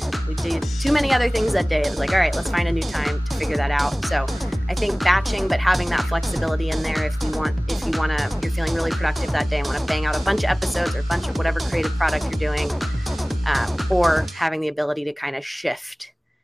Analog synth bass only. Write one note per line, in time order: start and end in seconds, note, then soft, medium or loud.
0.02 0.09 D2 medium
0.38 0.45 D2 medium
0.50 0.58 D2 medium
0.87 0.94 A1 loud
0.99 1.06 A1 medium
1.35 1.43 A1 loud
1.48 1.55 A1 medium
1.84 1.92 A1 medium
1.97 2.04 A1 medium
2.33 2.40 A1 loud
2.45 2.53 A1 medium
2.82 2.89 A1 loud
2.94 3.01 A1 medium
3.31 3.38 A1 loud
3.43 3.50 A1 medium
3.79 3.87 A1 medium
3.92 3.99 A1 medium
4.28 4.36 A1 loud
4.40 4.48 A1 medium
4.77 4.84 G1 loud
4.89 4.97 G1 medium
5.26 5.33 G1 loud
5.38 5.45 G1 medium
5.74 5.82 G1 medium
5.87 5.94 G1 medium
6.23 6.31 G1 medium
6.36 6.43 G1 medium
6.72 6.79 G1 loud
6.84 6.92 G1 medium
7.21 7.28 G1 loud
7.33 7.40 G1 medium
7.70 7.77 G1 loud
7.82 7.89 G1 medium
8.18 8.26 G2 medium
8.31 8.38 G1 medium
8.67 8.75 C2 loud
8.79 8.87 C2 medium
9.16 9.23 C2 loud
9.28 9.36 C2 medium
9.65 9.72 C2 medium
9.77 9.84 C2 medium
10.13 10.21 C2 medium
10.26 10.33 C2 medium
10.62 10.70 C2 loud
10.74 10.82 C2 medium
11.11 11.19 C2 loud
11.23 11.31 C2 medium
11.60 11.67 C2 loud
11.72 11.79 C2 medium
12.09 12.16 C2 medium
12.21 12.28 C2 medium
12.57 12.65 D2 medium
12.70 12.77 D2 medium
13.06 13.14 D2 medium
13.18 13.26 D2 medium
13.55 13.62 D2 medium
13.67 13.75 D2 medium
14.04 14.11 D2 medium
14.16 14.23 D2 medium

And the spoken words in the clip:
we did too many other things that day. It was like, all right, let's find a new time to figure that out. So I think batching, but having that flexibility in there if we want, if you want to, you're feeling really productive that day and want to bang out a bunch of episodes or a bunch of whatever creative product you're doing, um, or having the ability to kind of shift,